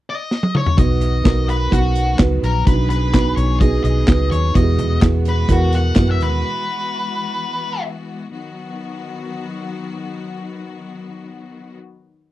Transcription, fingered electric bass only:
0, 0, Header, 1, 2, 480
1, 0, Start_track
1, 0, Key_signature, 5, "major"
1, 0, Tempo, 471328
1, 795, Time_signature, 4, 2, 24, 8
1, 12545, End_track
2, 0, Start_track
2, 0, Title_t, "Fingered electric bass"
2, 0, Program_c, 0, 33
2, 792, Note_on_c, 0, 35, 79
2, 1240, Note_off_c, 0, 35, 0
2, 1275, Note_on_c, 0, 35, 76
2, 1722, Note_off_c, 0, 35, 0
2, 1748, Note_on_c, 0, 35, 77
2, 2198, Note_off_c, 0, 35, 0
2, 2233, Note_on_c, 0, 37, 67
2, 2457, Note_off_c, 0, 37, 0
2, 2469, Note_on_c, 0, 34, 71
2, 2695, Note_off_c, 0, 34, 0
2, 2718, Note_on_c, 0, 35, 87
2, 3400, Note_off_c, 0, 35, 0
2, 3431, Note_on_c, 0, 35, 77
2, 3878, Note_off_c, 0, 35, 0
2, 3909, Note_on_c, 0, 35, 72
2, 4134, Note_off_c, 0, 35, 0
2, 4157, Note_on_c, 0, 37, 73
2, 4378, Note_off_c, 0, 37, 0
2, 4387, Note_on_c, 0, 39, 80
2, 4613, Note_off_c, 0, 39, 0
2, 4634, Note_on_c, 0, 40, 84
2, 5079, Note_off_c, 0, 40, 0
2, 5115, Note_on_c, 0, 40, 81
2, 5559, Note_off_c, 0, 40, 0
2, 5585, Note_on_c, 0, 40, 88
2, 6034, Note_off_c, 0, 40, 0
2, 6070, Note_on_c, 0, 42, 77
2, 6318, Note_off_c, 0, 42, 0
2, 6318, Note_on_c, 0, 39, 79
2, 6538, Note_off_c, 0, 39, 0
2, 12545, End_track
0, 0, End_of_file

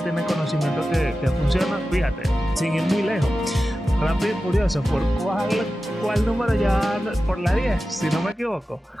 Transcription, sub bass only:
0, 0, Header, 1, 2, 480
1, 0, Start_track
1, 0, Key_signature, -5, "minor"
1, 0, Tempo, 652174
1, 1655, Time_signature, 4, 2, 24, 8
1, 6125, End_track
2, 0, Start_track
2, 0, Title_t, "Sub bass"
2, 0, Program_c, 0, 38
2, 931, Note_on_c, 0, 34, 93
2, 1151, Note_off_c, 0, 34, 0
2, 1416, Note_on_c, 0, 32, 89
2, 1551, Note_off_c, 0, 32, 0
2, 1653, Note_on_c, 0, 32, 109
2, 1872, Note_off_c, 0, 32, 0
2, 2852, Note_on_c, 0, 32, 94
2, 3071, Note_off_c, 0, 32, 0
2, 3337, Note_on_c, 0, 30, 96
2, 3471, Note_off_c, 0, 30, 0
2, 3574, Note_on_c, 0, 34, 108
2, 3792, Note_off_c, 0, 34, 0
2, 4772, Note_on_c, 0, 34, 93
2, 4991, Note_off_c, 0, 34, 0
2, 5254, Note_on_c, 0, 32, 89
2, 5390, Note_off_c, 0, 32, 0
2, 5495, Note_on_c, 0, 32, 107
2, 5712, Note_off_c, 0, 32, 0
2, 6125, End_track
0, 0, End_of_file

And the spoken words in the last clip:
tiene conocimiento que, que funciona. Fíjate, sin ir muy lejos. Rápido y Furioso, ¿por cuál ¿Cuál número ya? Por la 10, si no me equivoco.